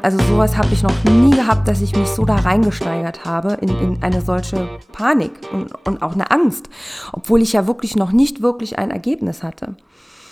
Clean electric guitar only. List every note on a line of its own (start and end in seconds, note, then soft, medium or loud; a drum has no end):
0.19 0.38 F4 medium
0.19 0.38 A#4 medium
0.19 0.39 D5 medium
1.06 1.25 F4 medium
1.06 1.26 A#4 medium
1.06 1.26 D5 medium
1.93 2.12 G4 medium
1.93 2.13 A#4 medium
1.93 2.13 D5 medium
2.81 3.00 G4 medium
2.81 3.00 A#4 medium
2.81 3.00 D5 medium
3.07 muted clean electric guitar stroke soft
3.68 3.87 F4 medium
3.68 3.87 A#4 medium
3.68 3.88 D5 medium
4.55 4.74 F4 medium
4.55 4.75 A#4 medium
4.55 4.75 D5 medium
5.43 5.61 G4 medium
5.43 5.62 A#4 medium
5.43 5.62 D5 medium
6.31 6.49 G4 medium
6.31 6.49 A#4 medium
6.31 6.50 D5 medium
6.56 muted clean electric guitar stroke soft
7.18 7.36 F4 medium
7.18 7.36 A#4 medium
7.18 7.37 D5 medium
8.05 8.23 F4 medium
8.05 8.24 A#4 medium
8.05 8.24 D5 medium